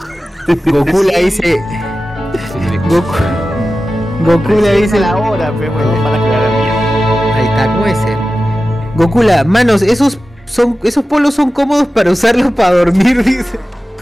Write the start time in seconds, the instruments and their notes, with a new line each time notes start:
1.48 double bass section A1, harp A2, cello section A2, oboe A5
1.64 harp A3
1.82 viola section A3, harp C#4, violin section C#4 A4, oboe F#5
1.99 harp A4
2.16 viola section A3, harp C#4, violin section C#4 A4, oboe E5
2.33 harp A3
2.49 double bass section F#1, harp F#2, cello section F#2, oboe D5
2.65 harp A3, oboe C#5
2.83 viola section A3, harp D4, violin section D4 A4
3.00 harp A4, oboe D5
3.17 double bass section E1, harp E2, cello section E2, viola section B3, violin section D4 G#4, oboe E5
3.35 harp D4 G#4
3.52 double bass section A1, harp A2, cello section A2, oboe C#5
3.70 harp A3
3.75 timpani A2
3.87 viola section A3, violin section C#4 A4, harp C#4
4.00 timpani A2
4.06 timpani A2, viola section B3, harp A4
4.16 timpani A2
4.24 timpani A2, violin section C#4 A4, viola section C#4, harp C#4
4.32 timpani A2
4.40 timpani A2, harp A3, viola section B3
4.48 timpani A2
4.59 double bass section A1, cello section A2, harp A2, timpani A2, viola section A3
4.70 timpani A2
4.76 harp E3, viola section G#3
4.86 timpani A2
4.94 timpani A2, viola section A3, violin section C#4 A4, harp C#4
5.03 timpani A2
5.10 timpani A2
5.14 viola section C#4, harp A4
5.19 timpani A2
5.28 timpani A2
5.32 timpani A2, viola section B3, harp C#4, violin section C#4 A4
5.44 timpani A2
5.51 timpani A2, harp A3, viola section A3
5.59 timpani A2
5.68 double bass section A1, timpani A2, cello section A2, harp A2, viola section A3, violin section E4 C#5, oboe A4
5.75 timpani A2, harp A3
5.82 timpani A2, harp C#4
5.89 timpani A2, harp A4
5.96 timpani A2, harp C#5
6.03 timpani A2
6.10 timpani A2
6.17 timpani A2
6.25 timpani A2
6.32 timpani A2
6.47 timpani A2
6.54 timpani A2
6.61 timpani A2
6.68 timpani A2
6.75 timpani A2
6.81 timpani A2
6.88 timpani A2
6.95 timpani A2
7.02 timpani A2
7.09 timpani A2
7.15 timpani A2
7.23 timpani A2
7.30 timpani A2
7.37 timpani A2
7.44 timpani A2
7.51 timpani A2
7.58 timpani A2
7.65 timpani A2
7.72 timpani A2
7.79 timpani A2
7.87 timpani A2
7.94 timpani A2
8.00 timpani A2
8.08 timpani A2
8.14 timpani A2
8.22 timpani A2
8.28 timpani A2
8.35 timpani A2
8.43 timpani A2
8.50 timpani A2
8.57 timpani A2
8.64 timpani A2
8.71 timpani A2
8.78 timpani A2
8.84 timpani A2
8.91 timpani A2
8.99 timpani A2
9.06 timpani A2
9.13 timpani A2
9.20 timpani A2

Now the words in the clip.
Goku le dice. Así le dijo. Goku, Goku le dice. a la hora, pues, weón, El- van a crear al bien. Ahí está, ¿cómo debe ser? Gokula, manos, esos son esos polos son cómodos para usarlos para dormir, dice.